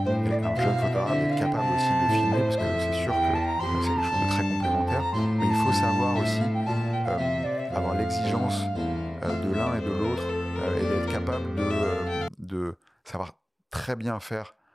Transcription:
<<
  \new Staff \with { instrumentName = "Flute" } { \time 3/4 \key a \minor \tempo 4 = 118 c''8 d''16 e''16 f''8 e''16 d''16 e''8 f''16 g''16 | a''4. c''8 e''4 | \key f \major g''8 a''16 bes''16 c'''8 bes''16 a''8. r8 | g''8 a''16 bes''16 c'''8 bes''16 a''4~ a''16 |
e''8 f''16 g''16 a''8 g''16 f''16 e''8 d''16 e''16 | f''2~ f''8 r8 | f'4 a'2 | f'4 g'4 a'4 | }
  \new Staff \with { instrumentName = "Violin" } { \time 3/4 \key a \minor c''8 d''16 e''16 f''8 e''16 d''16 e''8 f''16 g''16 | a''4. c''8 e''4 | \key f \major g''8 a''16 bes''16 c'''8 bes''16 a''4~ a''16 | g''8 a''16 bes''16 c'''8 bes''16 a''4~ a''16 |
e''8 f''16 g''16 a''8 g''16 f''16 e''8 d''16 e''16 | f''2~ f''8 r8 | f''8 e''16 d''16 c''8 bes'16 c''16 a'8 bes'16 c''16 | d''8 bes'8 c''8 d''16 e''16 f''8 g''16 f''16 | }
  \new Staff \with { instrumentName = "Harpsichord" } { \time 3/4 \key a \minor r4 <c' e' c''>4 <c' e' c''>4 | r4 <c' e' c''>4 <c' e' c''>4 | \key f \major r4 <c' g' c''>4 <c' g' c''>4 | r4 <c' f' c''>4 <c' f' c''>4 |
<c' f' c''>4 <f' d''>4 <c' c''>4 | r4 <a c' c''>4 <a c' c''>4 | <a c' a'>2. | <bes d' g'>2. | }
  \new Staff \with { instrumentName = "Harpsichord" } { \clef bass \time 3/4 \key a \minor a,4 b,4 d4 | c4 a,4 f,4 | \key f \major e,4 f,4 g,4 | f,4 a,4 g,4 |
a,4 bes,4 c4 | f,4 g,4 e,4 | f,2.~ | f,2. | }
  \new Staff \with { instrumentName = "Cello" } { \clef bass \time 3/4 \key a \minor a,4 b,4 d4 | c4 a,4 f,4 | \key f \major e,4 f,4 g,4 | f,4 a,4 g,4 |
a,4 bes,4 c4 | f,4 g,4 e,4 | f,2.~ | f,2. | }
>>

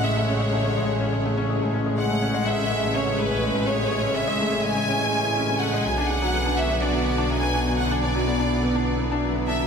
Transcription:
<<
  \new Staff \with { instrumentName = "Violin section" } { \time 4/4 \key a \major \tempo 4 = 124 e''8 cis''2 r4. | fis''4 e''4 cis''8 b'4 cis''8~ | cis''8 e''4 gis''2 fis''8 | gis''8 fis''4 e''8 d''4 gis''4 |
fis''8 d''2 r4 e''8 | }
  \new Staff \with { instrumentName = "Analog synth pad" } { \time 4/4 \key a \major << { gis'1~ | gis'1~ | gis'1 | fis'1 |
e'1 | } \\ { cis1~ | cis1~ | cis1 | <d b>1~ |
<d b>1 | } >> }
  \new Staff \with { instrumentName = "Felt piano" } { \time 4/4 \key a \major gis16 a16 cis'16 gis16 a16 cis'16 gis16 a16 cis'16 gis16 a16 cis'16 gis16 a16 cis'16 gis16 | gis16 a16 cis'16 gis16 a16 cis'16 gis16 a16 cis'16 gis16 a16 cis'16 gis16 a16 cis'16 gis16 | gis16 a16 cis'16 gis16 a16 cis'16 gis16 a16 cis'16 gis16 cis'16 e'16 cis'16 cis'16 a'16 gis16 | fis16 d'16 d'16 fis16 b16 d'16 fis16 b16 d'16 fis16 b16 d'16 fis16 b16 d'16 fis16 |
fis16 d'16 d'16 fis16 b16 d'16 fis16 b16 d'16 fis16 b16 d'16 fis16 b16 d'16 fis16 | }
  \new Staff \with { instrumentName = "Double bass section" } { \clef bass \time 4/4 \key a \major a,,1~ | a,,1~ | a,,1 | b,,1~ |
b,,1 | }
>>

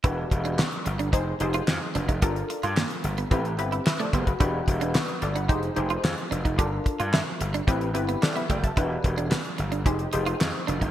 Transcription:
<<
  \new Staff \with { instrumentName = "Analog polysynth" } { \time 4/4 \key e \minor \tempo 4 = 110 << { r1 | r2. <b' e''>16 <a' d''>16 <g' c''>16 <fis' b'>16~ | <fis' b'>16 r8. <fis' b'>8 <a' d''>16 <b' fis''>8 r4. r16 | r2. <a' d''>16 <b' e''>16 <d'' g''>16 <e'' a''>16~ |
<e'' a''>16 r2. r8. | } \\ { <d' fis' g' b'>4 r4 <ees' g' aes' c''>8 <ees' g' aes' c''>4 r8 | <d' f' a' bes'>4 r4 <c' e' g' b'>8 <c' e' g' b'>4 r8 | <d' fis' g' b'>4 r4 <ees' g' aes' c''>8 <ees' g' aes' c''>4 r8 | <d' f' a' bes'>4 r4 <c' e' g' b'>8 <c' e' g' b'>4 r8 |
<d' fis' g' b'>4 r4 <ees' g' aes' c''>8 <ees' g' aes' c''>4 r8 | } >> }
  \new Staff \with { instrumentName = "Clean electric guitar" } { \time 4/4 \key e \minor e'16 r8 d'16 b16 r8 d'16 ees'16 r8 f'16 r8 d'16 ees'16 | g'16 r8 f'16 bes16 r8 b16 c'16 r8 e'16 r16 a16 b16 r16 | e'16 r8 d'16 b16 r8 d'16 ees'16 r8 f'16 r8 d'16 ees'16 | g'16 r8 f'16 e'16 r8 d'16 c'16 r8 b16 r16 b16 a16 r16 |
e'16 r8 d'16 b16 r8 d'16 ees'16 r8 f'16 r8 d'16 ees'16 | }
  \new Staff \with { instrumentName = "Slap bass" } { \clef bass \time 4/4 \key e \minor e,,8 e,,8. r16 g,,8 f,,8 f,,8 f,16 r16 f,,16 f,,16 | g,,8 r16 g,8 r16 g,,8 a,,8 g,,8 r8 fis,,8 | e,,8 e,,8. r16 g,,8 f,,8 f,,8 f,16 r16 f,,16 f,,16 | g,,8 r16 g,8 r16 g,,8 a,,8 g,,8 r8 fis,,8 |
e,,8 e,,8. r16 g,,8 f,,8 f,,8 f,16 r16 f,,16 f,,16 | }
  \new DrumStaff \with { instrumentName = "Drums" } \drummode { \time 4/4 <hh bd>8 <hh bd>16 hh16 <hc sn>16 hh16 hh16 hh16 <hh bd>8 hh16 hh16 <hc sn>8 hh16 <hh bd>16 | <hh bd>16 hh16 hh16 hh16 <hc sn>16 hh16 hh16 hh16 <hh bd>16 hh16 hh16 hh16 <hc sn>16 hh16 <hh bd>16 <hh bd>16 | <hh bd>8 <hh bd>16 hh16 <hc sn>16 hh16 hh16 hh16 <hh bd>16 hh16 hh16 hh16 <hc sn>16 hh16 hh16 <hh bd>16 | <hh bd>8 <hh bd>16 hh16 <hc sn>8 hh16 hh16 <hh bd>16 hh16 hh16 hh16 <hc sn>16 hh16 <hh bd>16 <hh bd>16 |
<hh bd>8 <hh bd>16 hh16 <hc sn>16 hh16 hh16 hh16 <hh bd>16 hh16 hh16 hh16 <hc sn>8 hh16 <hh bd>16 | }
>>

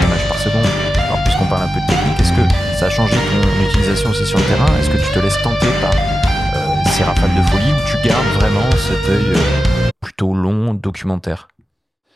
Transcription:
<<
  \new Staff \with { instrumentName = "Lead electric guitar" } { \time 4/4 \key g \minor \tempo 4 = 97 d''8 d''4 f''8 g''4 g''4 | d''4 bes'2 c''4 | d''8 d''4 f''8 g''4 g''4 | d''4 bes'2 c''4 | }
  \new Staff \with { instrumentName = "Picked electric bass" } { \clef bass \time 4/4 \key g \minor g,,8 g,,8 g,,4 g,,8 g,,8 g,,8 f,8 | g,,8 g,,8 g,,4 g,,8 g,,8 c,8 d,8 | g,,8 g,,8 g,,4 g,,8 g,,8 g,,8 f,8 | g,,8 g,,8 g,,4 g,,8 c,8 cis,8 bes,,8 | }
  \new DrumStaff \with { instrumentName = "Drums" } \drummode { \time 4/4 <cymc bd>8 hho8 <hho sn>8 <hho bd>8 <hho bd>8 hho8 <hho sn>8 <hho bd>8 | <hho bd>8 hho8 <hho sn>8 <hho bd>8 <hho bd>8 hho8 <hho sn>8 <hho bd>8 | hho8 hho8 <hho sn>8 <hho bd>8 <hho bd>8 hho8 <hho sn>8 <hho bd>8 | <hho bd>8 hho8 <hho sn>8 <hho bd>8 <hho bd>8 hho8 <hho sn>8 <hho bd>8 | }
>>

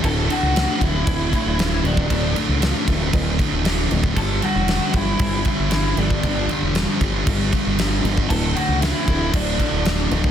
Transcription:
<<
  \new Staff \with { instrumentName = "Lead electric guitar" } { \time 4/4 \key d \major \tempo 4 = 116 <a' a''>8 <fis' fis''>4 <e' e''>2 <d' d''>8~ | <d' d''>8 r2. r8 | <a' a''>8 <fis' fis''>4 <e' e''>4 <e' e''>4 <d' d''>8~ | <d' d''>8 r2. r8 |
<a' a''>8 <fis' fis''>8 <e' e''>4 <d' d''>2 | }
  \new Staff \with { instrumentName = "Distorted electric guitar" } { \clef bass \time 4/4 \key d \major <d, a, d>8 <d, a, d>8 <d, a, d>8 <d, a, d>8 <d, a, d>8 <d, a, d>8 <d, a, d>8 <d, a, d>8 | <d, a, d>8 <d, a, d>8 <d, a, d>8 <d, a, d>8 <d, a, d>8 <d, a, d>8 <d, a, d>8 <d, a, d>8 | <g, d g>8 <g, d g>8 <g, d g>8 <g, d g>8 <g, d g>8 <g, d g>8 <g, d g>8 <g, d g>8 | <g, d g>8 <g, d g>8 <g, d g>8 <g, d g>8 <g, d g>8 <g, d g>8 <g, d g>8 <g, d g>8 |
<d, a, d>8 <d, a, d>8 <d, a, d>8 <d, a, d>8 <d, a, d>8 <d, a, d>8 <d, a, d>8 <d, a, d>8 | }
  \new Staff \with { instrumentName = "Fingered electric bass" } { \clef bass \time 4/4 \key d \major d,,8 r16 cis,8 r16 d,,8 d,,8 r16 d,,8. d,,8 | d,,8 r16 cis,8 r16 d,,8 d,,8 r16 d,,8. d,,8 | g,,8 r16 e,,8 r16 g,,8 g,,8 r16 g,,8. g,,8 | g,,8 r16 e,,8 r16 g,,8 g,,8 r16 g,,8. g,,8 |
d,,8 r16 cis,8 r16 d,,8 d,,8 r16 d,,8. d,,8 | }
  \new DrumStaff \with { instrumentName = "Drums" } \drummode { \time 4/4 <cymc bd>8 cymc8 <cymc sn>8 <cymc bd>8 <cymc bd>8 <cymc bd>8 <cymc sn>8 cymc16 bd16 | <cymc bd>8 cymc8 <cymc sn>8 <cymc bd>8 <cymc bd>8 <cymc bd>8 <cymc sn>8 cymc16 bd16 | <cymc bd>8 cymc8 <cymc sn>8 <cymc bd>8 <cymc bd>8 <cymc bd>8 <cymc sn>8 cymc16 bd16 | <cymc bd>8 cymc8 <cymc sn>8 <cymc bd>8 <cymc bd>8 <cymc bd>8 <cymc sn>8 cymc16 bd16 |
<cymc bd>8 cymc8 <cymc sn>8 <cymc bd>8 <cymc bd>8 <cymc bd>8 <cymc sn>8 cymc16 bd16 | }
>>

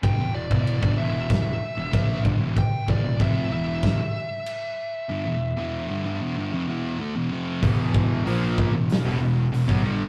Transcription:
<<
  \new Staff \with { instrumentName = "Lead electric guitar" } { \time 4/4 \key e \minor \tempo 4 = 95 g''8 d''4 e''8 e''4. r8 | g''8 d''8 e''8 e''2~ e''8~ | e''2. r4 | \key e \phrygian r1 | }
  \new Staff \with { instrumentName = "Distorted electric guitar" } { \clef bass \time 4/4 \key e \minor <g, d>16 <e, b,>8 <e, b, e>8 <g, d>16 <e, b, e>8 <e, b,>8 r16 <e, b,>16 <ais, f ais>8 <g, d>16 <e, b,>16 | r8 <e, b,>16 <e, b,>16 <f, c f>8 <e, b, e>8. r4. r16 | <g, d>16 <e, b,>8 <e, b, e>8 <g, d>16 <g, d>16 <e, b,>16 <g, d>16 <f, c>16 <e, b, e>8 <d a>16 <e, b,>16 <f, c f>8 | \key e \phrygian <e, b, e>4 <ais, f ais>8. <e, b,>8 <e, b,>16 <e, b,>8 <e, b,>16 <b, fis>16 <g, d g>8 | }
  \new Staff \with { instrumentName = "Distorted electric guitar" } { \clef bass \time 4/4 \key e \minor <g, d>16 <e, b,>8 <e, b, e>8 <g, d>16 <e, b, e>8 <e, b,>8 r16 <e, b,>16 <ais, f ais>8 <g, d>16 <e, b,>16 | r8 <e, b,>16 <e, b,>16 <f, c f>8 <e, b, e>8. r4. r16 | <g, d>16 <e, b,>8 <e, b, e>8 <g, d>16 <g, d>16 <e, b,>16 <g, d>16 <f, c>16 <e, b, e>8 <d a>16 <e, b,>16 <f, c f>8 | \key e \phrygian <e, b, e>4 <ais, f ais>8. <e, b,>8 <e, b,>16 <e, b,>8 <e, b,>16 <b, fis>16 <g, d g>8 | }
  \new Staff \with { instrumentName = "Overdriven electric guitar" } { \clef bass \time 4/4 \key e \minor r1 | r1 | r1 | \key e \phrygian <e, b, e>4 <ais, f ais>8. <e, b,>8 <e, b,>16 <e, b,>8 <e, b,>16 <b, fis>16 <g, d g>8 | }
  \new Staff \with { instrumentName = "Fingered electric bass" } { \clef bass \time 4/4 \key e \minor g,,16 e,,8 e,,8 g,,16 e,,8 e,,8 r16 e,,16 ais,,8 g,,16 e,,16 | r8 e,,16 e,,16 f,,8 e,,8. r4. r16 | r1 | \key e \phrygian e,,4 ais,,8. e,,8 e,,16 e,,8 e,,16 b,,16 g,,8 | }
  \new DrumStaff \with { instrumentName = "Drums" } \drummode { \time 4/4 <cymc bd>8. bd16 cymc16 bd8. <cymc bd sn>4 <cymc bd>8 bd8 | <cymc bd>8 bd8 <cymc bd>4 <cymc bd sn>4 cymc4 | r4 r4 r4 r4 | <hho bd>8 bd8 hho8 bd8 <hho sn>4 hho16 bd8. | }
>>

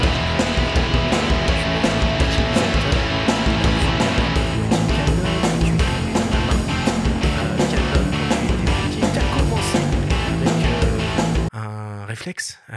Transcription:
<<
  \new Staff \with { instrumentName = "Overdriven electric guitar" } { \time 4/4 \key a \major \tempo 4 = 167 <e gis b e'>4 <e gis b e'>8 <e gis b e'>8 <e gis b e'>4 <e gis b e'>8 <e gis b e'>8 | <a, e a cis' e'>4 <a, e a cis' e'>8 <a, e a cis' e'>8 <a, e a cis' e'>4 <a, e a cis' e'>8 <a, e a cis' e'>8 | <a, e a cis' e'>4 <a, e a cis' e'>8 <a, e a cis' e'>8 <a, e a cis' e'>4 <a, e a cis' e'>8 <a, e a cis' e'>8 | \key d \major r1 |
r1 | r1 | r1 | r1 | }
  \new Staff \with { instrumentName = "Distorted electric guitar" } { \clef bass \time 4/4 \key a \major <e gis b e'>4 <e gis b e'>8 <e gis b e'>8 <e gis b e'>4 <e gis b e'>8 <e gis b e'>8 | <a, e a cis' e'>4 <a, e a cis' e'>8 <a, e a cis' e'>8 <a, e a cis' e'>4 <a, e a cis' e'>8 <a, e a cis' e'>8 | <a, e a cis' e'>4 <a, e a cis' e'>8 <a, e a cis' e'>8 <a, e a cis' e'>4 <a, e a cis' e'>8 <a, e a cis' e'>8 | \key d \major <a, e a>8 <a, e>8 <a, e>8 <a, e a>8 <a, e>8 <a, e a>8 <a, e>8 <a, e>8 |
<f a c'>8 <f a>8 <f a>8 <f a c'>8 <f a>8 <f a c'>8 <f a>8 <f a>8 | <d fis a>8 <d fis>8 <d fis>8 <d fis a>8 <d fis>8 <d fis a>8 <d fis>8 <d fis>8 | <g, d g>8 <g, d>8 <g, d>8 <g, d g>8 <g, d>8 <g, d g>8 <g, d>8 <g, d>8 | <a, e a>8 <a, e>8 <a, e>8 <a, e a>8 <a, e>8 <a, e a>8 <a, e>8 <a, e>8 | }
  \new Staff \with { instrumentName = "Distorted electric guitar" } { \clef bass \time 4/4 \key a \major <e, b, e>2~ <e, b, e>8 <e, b, e>8 <e, b, e>4 | <a, e a>2~ <a, e a>8 <a, e a>8 <a, e a>4 | <a, e a>2~ <a, e a>8 <a, e a>8 <a, e a>4 | \key d \major r1 |
r1 | r1 | r1 | r1 | }
  \new Staff \with { instrumentName = "Picked electric bass" } { \clef bass \time 4/4 \key a \major e,,8 e,,8 e,,8 e,,8 e,,8 e,,8 d,8 e,,8 | a,,8 a,,8 a,,8 a,,8 a,,8 a,,8 fis,8 a,,8 | a,,8 a,,8 a,,8 a,,8 a,,8 a,,8 fis,8 a,,8 | \key d \major a,,8 a,,8 a,,8 a,,8 a,,8 a,,8 a,,8 a,,8 |
f,,8 f,,8 f,,8 f,,8 f,,8 f,,8 f,,8 f,,8 | d,8 d,8 d,8 d,8 d,8 d,8 d,8 a,,8 | g,,8 g,,8 g,,8 g,,8 g,,8 g,,8 g,,8 g,,8 | a,,8 a,,8 a,,8 a,,8 a,,8 a,,8 a,,8 a,,8 | }
  \new DrumStaff \with { instrumentName = "Drums" } \drummode { \time 4/4 <cymc bd>4 <cymc sn>8 bd8 <cymc bd>8 bd8 <cymc sn>8 bd8 | <cymc bd>4 <cymc sn>8 bd8 <cymc bd>8 bd8 <cymc sn>8 bd8 | <cymc bd>4 <cymc sn>8 bd8 <cymc bd>8 bd8 <cymc sn>8 bd8 | <hho bd>4 <hho sn>8 bd8 <hho bd>4 <hho sn>8 bd8 |
<hho bd>4 <hho sn>8 bd8 <hho bd>4 <hho sn>8 bd8 | <hho bd>4 <hho sn>8 bd8 <hho bd>4 <hho sn>8 bd8 | <hho bd>4 <hho sn>8 bd8 <hho bd>4 <hho sn>8 bd8 | <hho bd>4 <hho sn>8 bd8 <hho bd>4 <hho sn>8 bd8 | }
>>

